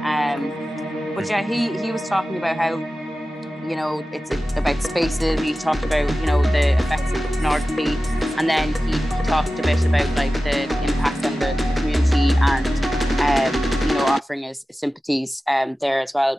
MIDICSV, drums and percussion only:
0, 0, Header, 1, 2, 480
1, 0, Start_track
1, 0, Key_signature, -6, "minor"
1, 0, Tempo, 355030
1, 78, Time_signature, 4, 2, 24, 8
1, 19213, End_track
2, 0, Start_track
2, 0, Title_t, "Drums"
2, 5833, Note_on_c, 9, 36, 90
2, 5833, Note_on_c, 9, 37, 52
2, 5833, Note_on_c, 9, 38, 46
2, 5968, Note_off_c, 9, 36, 0
2, 5968, Note_off_c, 9, 37, 0
2, 5968, Note_off_c, 9, 38, 0
2, 6073, Note_on_c, 9, 42, 78
2, 6208, Note_off_c, 9, 42, 0
2, 6312, Note_on_c, 9, 38, 48
2, 6313, Note_on_c, 9, 36, 90
2, 6447, Note_off_c, 9, 38, 0
2, 6448, Note_off_c, 9, 36, 0
2, 6553, Note_on_c, 9, 37, 80
2, 6617, Note_on_c, 9, 42, 64
2, 6688, Note_off_c, 9, 37, 0
2, 6752, Note_off_c, 9, 42, 0
2, 6791, Note_on_c, 9, 38, 45
2, 6793, Note_on_c, 9, 36, 90
2, 6927, Note_off_c, 9, 38, 0
2, 6928, Note_off_c, 9, 36, 0
2, 7034, Note_on_c, 9, 42, 78
2, 7161, Note_on_c, 9, 37, 52
2, 7169, Note_off_c, 9, 42, 0
2, 7273, Note_on_c, 9, 36, 96
2, 7273, Note_on_c, 9, 38, 51
2, 7297, Note_off_c, 9, 37, 0
2, 7399, Note_on_c, 9, 42, 36
2, 7408, Note_off_c, 9, 36, 0
2, 7408, Note_off_c, 9, 38, 0
2, 7514, Note_off_c, 9, 42, 0
2, 7514, Note_on_c, 9, 42, 62
2, 7649, Note_off_c, 9, 42, 0
2, 7753, Note_on_c, 9, 38, 50
2, 7754, Note_on_c, 9, 36, 91
2, 7881, Note_on_c, 9, 37, 73
2, 7888, Note_off_c, 9, 38, 0
2, 7889, Note_off_c, 9, 36, 0
2, 7994, Note_on_c, 9, 42, 82
2, 8016, Note_off_c, 9, 37, 0
2, 8129, Note_off_c, 9, 42, 0
2, 8233, Note_on_c, 9, 38, 54
2, 8234, Note_on_c, 9, 36, 91
2, 8369, Note_off_c, 9, 36, 0
2, 8369, Note_off_c, 9, 38, 0
2, 8473, Note_on_c, 9, 37, 50
2, 8473, Note_on_c, 9, 42, 65
2, 8608, Note_off_c, 9, 37, 0
2, 8608, Note_off_c, 9, 42, 0
2, 8711, Note_on_c, 9, 38, 53
2, 8712, Note_on_c, 9, 36, 92
2, 8847, Note_off_c, 9, 38, 0
2, 8848, Note_off_c, 9, 36, 0
2, 8950, Note_on_c, 9, 42, 76
2, 9086, Note_off_c, 9, 42, 0
2, 9188, Note_on_c, 9, 37, 78
2, 9188, Note_on_c, 9, 38, 53
2, 9191, Note_on_c, 9, 36, 99
2, 9318, Note_on_c, 9, 42, 37
2, 9323, Note_off_c, 9, 37, 0
2, 9323, Note_off_c, 9, 38, 0
2, 9326, Note_off_c, 9, 36, 0
2, 9432, Note_off_c, 9, 42, 0
2, 9432, Note_on_c, 9, 42, 66
2, 9568, Note_off_c, 9, 42, 0
2, 9671, Note_on_c, 9, 36, 92
2, 9672, Note_on_c, 9, 38, 58
2, 9799, Note_on_c, 9, 37, 49
2, 9806, Note_off_c, 9, 36, 0
2, 9807, Note_off_c, 9, 38, 0
2, 9912, Note_on_c, 9, 42, 81
2, 9934, Note_off_c, 9, 37, 0
2, 10047, Note_off_c, 9, 42, 0
2, 10151, Note_on_c, 9, 36, 95
2, 10151, Note_on_c, 9, 38, 57
2, 10286, Note_off_c, 9, 36, 0
2, 10286, Note_off_c, 9, 38, 0
2, 10390, Note_on_c, 9, 42, 64
2, 10516, Note_on_c, 9, 37, 72
2, 10525, Note_off_c, 9, 42, 0
2, 10630, Note_on_c, 9, 38, 58
2, 10631, Note_on_c, 9, 36, 93
2, 10651, Note_off_c, 9, 37, 0
2, 10765, Note_off_c, 9, 38, 0
2, 10766, Note_off_c, 9, 36, 0
2, 10871, Note_on_c, 9, 42, 78
2, 11006, Note_off_c, 9, 42, 0
2, 11112, Note_on_c, 9, 37, 51
2, 11112, Note_on_c, 9, 38, 64
2, 11113, Note_on_c, 9, 36, 101
2, 11238, Note_on_c, 9, 42, 37
2, 11248, Note_off_c, 9, 36, 0
2, 11248, Note_off_c, 9, 37, 0
2, 11248, Note_off_c, 9, 38, 0
2, 11352, Note_off_c, 9, 42, 0
2, 11352, Note_on_c, 9, 42, 62
2, 11487, Note_off_c, 9, 42, 0
2, 11592, Note_on_c, 9, 36, 96
2, 11592, Note_on_c, 9, 38, 67
2, 11727, Note_off_c, 9, 36, 0
2, 11727, Note_off_c, 9, 38, 0
2, 11833, Note_on_c, 9, 37, 76
2, 11833, Note_on_c, 9, 42, 79
2, 11968, Note_off_c, 9, 37, 0
2, 11968, Note_off_c, 9, 42, 0
2, 12073, Note_on_c, 9, 36, 94
2, 12074, Note_on_c, 9, 38, 67
2, 12208, Note_off_c, 9, 36, 0
2, 12209, Note_off_c, 9, 38, 0
2, 12311, Note_on_c, 9, 42, 63
2, 12439, Note_on_c, 9, 37, 49
2, 12446, Note_off_c, 9, 42, 0
2, 12549, Note_on_c, 9, 38, 64
2, 12553, Note_on_c, 9, 36, 96
2, 12574, Note_off_c, 9, 37, 0
2, 12685, Note_off_c, 9, 38, 0
2, 12688, Note_off_c, 9, 36, 0
2, 12793, Note_on_c, 9, 42, 74
2, 12928, Note_off_c, 9, 42, 0
2, 13033, Note_on_c, 9, 38, 71
2, 13034, Note_on_c, 9, 36, 99
2, 13159, Note_on_c, 9, 37, 74
2, 13159, Note_on_c, 9, 42, 36
2, 13169, Note_off_c, 9, 36, 0
2, 13169, Note_off_c, 9, 38, 0
2, 13273, Note_off_c, 9, 42, 0
2, 13273, Note_on_c, 9, 42, 64
2, 13295, Note_off_c, 9, 37, 0
2, 13408, Note_off_c, 9, 42, 0
2, 13512, Note_on_c, 9, 38, 75
2, 13514, Note_on_c, 9, 36, 97
2, 13647, Note_off_c, 9, 38, 0
2, 13649, Note_off_c, 9, 36, 0
2, 13753, Note_on_c, 9, 38, 78
2, 13753, Note_on_c, 9, 42, 76
2, 13888, Note_off_c, 9, 38, 0
2, 13888, Note_off_c, 9, 42, 0
2, 13993, Note_on_c, 9, 38, 75
2, 13994, Note_on_c, 9, 36, 95
2, 14128, Note_off_c, 9, 38, 0
2, 14129, Note_off_c, 9, 36, 0
2, 14231, Note_on_c, 9, 38, 77
2, 14231, Note_on_c, 9, 42, 63
2, 14366, Note_off_c, 9, 38, 0
2, 14366, Note_off_c, 9, 42, 0
2, 14473, Note_on_c, 9, 36, 94
2, 14473, Note_on_c, 9, 38, 75
2, 14608, Note_off_c, 9, 36, 0
2, 14608, Note_off_c, 9, 38, 0
2, 14713, Note_on_c, 9, 38, 77
2, 14713, Note_on_c, 9, 42, 75
2, 14848, Note_off_c, 9, 38, 0
2, 14848, Note_off_c, 9, 42, 0
2, 14953, Note_on_c, 9, 36, 102
2, 14953, Note_on_c, 9, 38, 81
2, 15079, Note_on_c, 9, 42, 36
2, 15088, Note_off_c, 9, 36, 0
2, 15088, Note_off_c, 9, 38, 0
2, 15193, Note_off_c, 9, 42, 0
2, 15193, Note_on_c, 9, 38, 81
2, 15193, Note_on_c, 9, 42, 64
2, 15328, Note_off_c, 9, 38, 0
2, 15328, Note_off_c, 9, 42, 0
2, 15432, Note_on_c, 9, 38, 82
2, 15433, Note_on_c, 9, 36, 100
2, 15567, Note_off_c, 9, 38, 0
2, 15568, Note_off_c, 9, 36, 0
2, 15670, Note_on_c, 9, 38, 83
2, 15670, Note_on_c, 9, 42, 75
2, 15805, Note_off_c, 9, 38, 0
2, 15805, Note_off_c, 9, 42, 0
2, 15911, Note_on_c, 9, 36, 99
2, 15911, Note_on_c, 9, 38, 85
2, 16046, Note_off_c, 9, 36, 0
2, 16046, Note_off_c, 9, 38, 0
2, 16151, Note_on_c, 9, 38, 83
2, 16151, Note_on_c, 9, 42, 63
2, 16286, Note_off_c, 9, 38, 0
2, 16286, Note_off_c, 9, 42, 0
2, 16388, Note_on_c, 9, 38, 86
2, 16390, Note_on_c, 9, 36, 93
2, 16523, Note_off_c, 9, 38, 0
2, 16526, Note_off_c, 9, 36, 0
2, 16629, Note_on_c, 9, 38, 86
2, 16629, Note_on_c, 9, 42, 77
2, 16764, Note_off_c, 9, 38, 0
2, 16764, Note_off_c, 9, 42, 0
2, 16867, Note_on_c, 9, 38, 92
2, 16872, Note_on_c, 9, 36, 102
2, 16995, Note_on_c, 9, 42, 36
2, 17003, Note_off_c, 9, 38, 0
2, 17007, Note_off_c, 9, 36, 0
2, 17108, Note_off_c, 9, 42, 0
2, 17108, Note_on_c, 9, 38, 86
2, 17108, Note_on_c, 9, 42, 61
2, 17243, Note_off_c, 9, 38, 0
2, 17243, Note_off_c, 9, 42, 0
2, 17350, Note_on_c, 9, 38, 94
2, 17351, Note_on_c, 9, 36, 96
2, 17476, Note_off_c, 9, 38, 0
2, 17476, Note_on_c, 9, 38, 77
2, 17487, Note_off_c, 9, 36, 0
2, 17590, Note_off_c, 9, 38, 0
2, 17590, Note_on_c, 9, 38, 100
2, 17590, Note_on_c, 9, 42, 81
2, 17717, Note_off_c, 9, 38, 0
2, 17717, Note_on_c, 9, 38, 82
2, 17725, Note_off_c, 9, 42, 0
2, 17829, Note_off_c, 9, 38, 0
2, 17829, Note_on_c, 9, 38, 94
2, 17830, Note_on_c, 9, 36, 96
2, 17957, Note_off_c, 9, 38, 0
2, 17957, Note_on_c, 9, 38, 82
2, 17965, Note_off_c, 9, 36, 0
2, 18071, Note_off_c, 9, 38, 0
2, 18071, Note_on_c, 9, 38, 97
2, 18071, Note_on_c, 9, 42, 67
2, 18197, Note_off_c, 9, 38, 0
2, 18197, Note_on_c, 9, 38, 82
2, 18207, Note_off_c, 9, 42, 0
2, 18309, Note_off_c, 9, 38, 0
2, 18309, Note_on_c, 9, 38, 94
2, 18311, Note_on_c, 9, 36, 97
2, 18438, Note_off_c, 9, 38, 0
2, 18438, Note_on_c, 9, 38, 87
2, 18446, Note_off_c, 9, 36, 0
2, 18553, Note_off_c, 9, 38, 0
2, 18553, Note_on_c, 9, 38, 96
2, 18553, Note_on_c, 9, 42, 77
2, 18679, Note_off_c, 9, 38, 0
2, 18679, Note_on_c, 9, 38, 84
2, 18688, Note_off_c, 9, 42, 0
2, 18790, Note_off_c, 9, 38, 0
2, 18790, Note_on_c, 9, 38, 98
2, 18792, Note_on_c, 9, 36, 103
2, 18917, Note_off_c, 9, 38, 0
2, 18917, Note_on_c, 9, 38, 90
2, 18917, Note_on_c, 9, 42, 37
2, 18927, Note_off_c, 9, 36, 0
2, 19030, Note_off_c, 9, 38, 0
2, 19030, Note_off_c, 9, 42, 0
2, 19030, Note_on_c, 9, 38, 98
2, 19030, Note_on_c, 9, 42, 65
2, 19157, Note_off_c, 9, 38, 0
2, 19157, Note_on_c, 9, 38, 87
2, 19165, Note_off_c, 9, 42, 0
2, 19213, Note_off_c, 9, 38, 0
2, 19213, End_track
0, 0, End_of_file